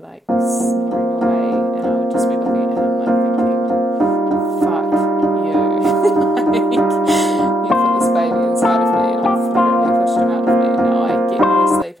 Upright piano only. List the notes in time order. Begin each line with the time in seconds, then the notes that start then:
0.29 A#3 C4 F4
0.60 A#3 C4 F4
0.92 A#3 C4 F4
1.21 A#3 C4 F4
1.52 A#3 C4 F4
1.83 A#3 C4 F4
2.14 A#3 C4 F4
2.46 A#3 C4 F4
2.76 A#3 C4 F4
3.07 A#3 C4 F4
3.38 A#3 C4 F4
3.70 A#3 C4 F4
4.00 G3 D#4 F4
4.30 G3 D#4 F4
4.61 G3 D#4 F4
4.92 G3 D#4 F4
5.22 G3 D#4 F4
5.54 G3 D#4 F4
5.84 G3 D#4 F4
6.16 G3 D#4 F4
6.46 G3 D#4 F4
6.77 G3 D#4 F4
7.08 G3 D#4 F4
7.39 G3 D#4 F4
7.70 A#3 C4 F4
8.00 A#3 C4 F4
8.31 A#3 C4 F4
8.62 A#3 C4 F4
8.93 A#3 C4 F4
9.23 A#3 C4 F4
9.55 A#3 C4 F4
9.85 A#3 C4 F4
10.16 A#3 C4 F4
10.47 A#3 C4 F4
10.78 A#3 C4 F4
11.09 A#3 C4 F4
11.39 G3 D#4 F4
11.70 G3 D#4 F4